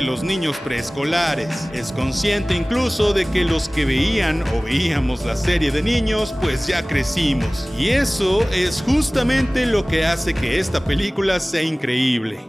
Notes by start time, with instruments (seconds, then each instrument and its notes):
Already playing: analog synth pad G3 D4 A4 D5, kalimba D5
0.04 high conga, shaker
0.17 mid tom, low conga, shaker
0.29 open hi-hat, shaker
0.42 shaker
0.53 clap, shaker
0.67 shaker
0.78 open hi-hat, low conga, shaker
0.91 high conga, shaker
1.02 high tom, shaker
1.15 high tom, shaker
1.27 kalimba D5, open hi-hat, high conga, shaker
1.40 mid tom, high conga, shaker
1.51 clap, mid tom, shaker
1.64 mid tom, shaker
1.76 mid tom, open hi-hat, high conga, shaker
1.89 mid tom, low conga, shaker
2.01 detuned saw bass A1, analog synth pad E4 A4 C5, kalimba E5, kick, crash, high conga, shaker
2.14 mid tom, low conga, shaker
2.25 kalimba E5, open hi-hat, shaker
2.38 detuned saw bass A1, shaker
2.49 kick, clap, shaker
2.64 shaker
2.74 detuned saw bass E2, open hi-hat, low conga, shaker
2.88 shaker
2.98 detuned saw bass A1, kalimba D5, kick, low conga, shaker
3.13 shaker
3.24 detuned saw bass A1, open hi-hat, high conga, low conga, shaker
3.37 mid tom, shaker
3.48 kick, clap, shaker
3.61 detuned saw bass A1, shaker
3.73 open hi-hat, shaker
3.86 high conga, shaker
3.97 detuned saw bass A1, kalimba C5, kick, high conga, shaker
4.11 mid tom, low conga, shaker
4.22 open hi-hat, shaker
4.35 detuned saw bass A1, shaker
4.47 kick, clap, shaker
4.61 shaker
4.71 detuned saw bass E2, open hi-hat, low conga, shaker
4.84 high conga, shaker
4.96 detuned saw bass A1, kick, shaker
5.08 shaker
5.20 detuned saw bass A1, kalimba D5, open hi-hat, high conga, shaker
5.33 high conga, shaker
5.45 kick, clap, mid tom, shaker
5.58 detuned saw bass A1, shaker
5.70 open hi-hat, high conga, shaker
5.82 low conga, shaker
5.93 detuned saw bass G1, analog synth pad G3 D4 D5, kalimba E5, kick, high conga, shaker
6.07 mid tom, low conga, shaker
6.18 kalimba E5, open hi-hat, shaker
6.32 detuned saw bass G1, shaker
6.43 kick, clap, shaker
6.57 shaker
6.68 detuned saw bass D2, open hi-hat, low conga, shaker
6.81 shaker
6.92 detuned saw bass G1, kalimba D5, kick, low conga, shaker
7.05 shaker
7.16 detuned saw bass G1, open hi-hat, high conga, low conga, shaker
7.29 mid tom, shaker
7.42 kick, clap, shaker
7.55 detuned saw bass G1, shaker
7.66 open hi-hat, shaker
7.79 high conga, shaker
7.91 detuned saw bass G1, kalimba C5, kick, high conga, shaker
8.04 mid tom, low conga, shaker
8.16 open hi-hat, shaker
8.29 detuned saw bass G1, shaker
8.40 kick, clap, shaker
8.54 shaker
8.65 detuned saw bass D2, open hi-hat, low conga, shaker
8.78 high conga, shaker
8.90 detuned saw bass D1, kick, shaker
9.03 shaker
9.13 detuned saw bass G1, open hi-hat, high conga, shaker
9.27 high conga, shaker
9.39 kick, clap, mid tom, shaker
9.52 detuned saw bass G1, shaker
9.63 open hi-hat, high conga, shaker
9.77 low conga, shaker
9.88 detuned saw bass A1, analog synth pad E4 C5, kick, high conga, shaker
10.01 mid tom, low conga, shaker
10.12 open hi-hat, shaker
10.25 detuned saw bass A1, shaker
10.36 kalimba C5, kick, clap, shaker
10.50 shaker
10.62 detuned saw bass E2, open hi-hat, low conga, shaker
10.75 shaker
10.86 detuned saw bass A1, kalimba E5, kick, low conga, shaker
10.99 shaker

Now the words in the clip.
los niños preescolares. Es consciente incluso de que los que veían o veíamos la serie de niños, pues ya crecimos. Y eso es justamente lo que hace que esta película sea increíble.